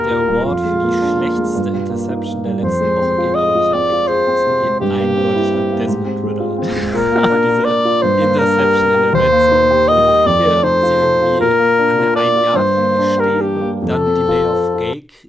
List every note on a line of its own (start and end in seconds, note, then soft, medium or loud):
0.00 0.41 D#2 soft
0.00 0.28 G3 soft
0.00 0.47 A#3 soft
0.00 0.47 D#4 soft
0.00 0.47 G4 soft
0.00 0.44 A#4 medium
0.10 0.39 A#2 soft
0.28 0.46 G3 soft
0.45 1.52 F2 soft
0.45 2.23 F4 medium
0.65 0.94 G#3 soft
0.84 1.12 A#3 soft
1.01 1.30 D4 soft
1.19 1.47 A#3 soft
1.38 1.55 G#3 soft
1.55 2.60 G2 soft
1.73 2.02 G3 soft
1.89 2.19 A#3 soft
2.08 2.38 D#4 soft
2.27 2.56 A#3 soft
2.45 2.63 G3 soft
2.62 4.78 F2 soft
2.62 3.36 C5 medium
2.81 3.11 G#3 soft
3.01 3.30 C4 soft
3.18 3.48 F4 soft
3.35 3.66 G#4 soft
3.35 3.74 D#5 medium
3.55 3.84 F4 soft
3.73 4.03 C4 soft
3.73 4.09 D5 medium
3.92 4.21 F4 soft
4.08 4.38 G#4 soft
4.08 4.80 C5 medium
4.28 4.57 C4 soft
4.46 4.75 C3 soft
4.63 4.82 G#3 soft
4.80 5.85 G2 soft
4.80 6.54 G4 medium
5.00 5.29 A#3 soft
5.17 5.46 C4 soft
5.35 5.64 E4 soft
5.54 5.82 C4 soft
5.72 5.89 A#3 soft
5.88 6.91 G#2 soft
6.06 6.34 C4 soft
6.23 6.52 G#3 soft
6.40 6.69 F4 soft
6.58 6.87 C4 soft
6.76 6.94 G#3 soft
6.93 7.99 A#2 soft
6.93 7.66 A#4 medium
7.11 7.40 A#3 soft
7.29 7.58 D4 soft
7.48 7.76 F4 soft
7.65 7.96 A#4 soft
7.65 8.03 D5 medium
7.85 8.03 F4 soft
8.02 9.10 G2 medium
8.02 8.40 C5 medium
8.20 8.50 A#3 soft
8.38 8.69 D4 soft
8.38 9.13 A#4 medium
8.58 8.87 G4 soft
8.76 9.06 A#4 soft
8.94 9.13 G4 soft
9.13 10.22 D#2 medium
9.13 9.90 C5 medium
9.32 9.62 A#3 soft
9.51 9.81 D#4 soft
9.71 10.00 G4 soft
9.88 10.19 A#4 soft
9.88 10.28 D#5 medium
10.08 10.26 G4 soft
10.26 11.36 F2 medium
10.26 10.65 D5 medium
10.45 10.75 A3 soft
10.63 10.94 D#4 soft
10.63 11.40 C5 medium
10.83 11.13 F4 soft
11.02 11.32 A4 soft
11.22 11.40 F4 soft
11.39 12.53 A#2 medium
11.39 12.15 A#4 medium
11.59 11.89 A#3 soft
11.79 12.09 D4 soft
11.99 12.29 F4 soft
12.16 12.48 A#4 soft
12.16 12.58 D5 medium
12.36 12.56 F4 soft
12.54 13.80 G2 soft
12.54 13.21 C5 medium
12.77 13.10 A#3 soft
12.97 13.31 D4 soft
13.18 13.53 G4 soft
13.18 13.43 A#4 medium
13.39 13.75 D4 soft
13.39 13.73 G4 medium
13.62 13.84 A#3 soft
13.82 14.93 F2 soft
13.82 14.93 A4 medium
14.07 14.43 C4 soft
14.28 14.65 F4 soft
14.53 14.89 C5 soft
14.74 14.93 F4 soft